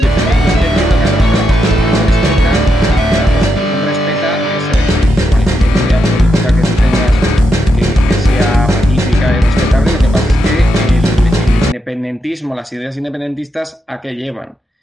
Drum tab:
CC |----------------|----------------|----------------|----------------|
HH |o---o---o---o---|o---o---o---o---|o---o---o---o---|----------------|
SD |--o---o---o---o-|--o---o---o---o-|--o---o---o---o-|----------------|
FT |----------------|----------------|----------------|----------------|
BD |o---o--oo---o---|o---o--oo---o---|o---o--oo---o---|----------------|

CC |x---------------|----------------|----------------|----------------|
HH |----o---o---o---|o---o---o---o---|o---o---o---o---|o---o---o-------|
SD |--o---o---o---o-|--o---o---o---o-|--o---o---o---o-|--o---o---o-o---|
FT |----------------|----------------|----------------|--------------o-|
BD |o---o---o---o---|o---o---o---o---|o---o---o---o---|o---o---o---o---|

CC |----------------|----------------|
HH |o---o---o---o---|o---o---o---o---|
SD |--o---o---o---o-|--o---o---o---o-|
FT |----------------|----------------|
BD |o---o---o---o---|o---o---o---o---|